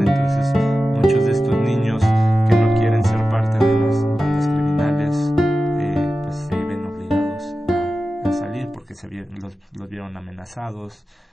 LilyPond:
\new Staff \with { instrumentName = "Nylon-string guitar" } { \time 4/4 \key d \minor \tempo 4 = 53 << { r4 g'4 r8 f'8 r8 g'8 | r4 f'4 r2 | } \\ { cis8 a4 a8 a,8 d'8 a,8 cis'8 | d8 d'4 d'8 a8 d'8 f'8 d'8 | } >> }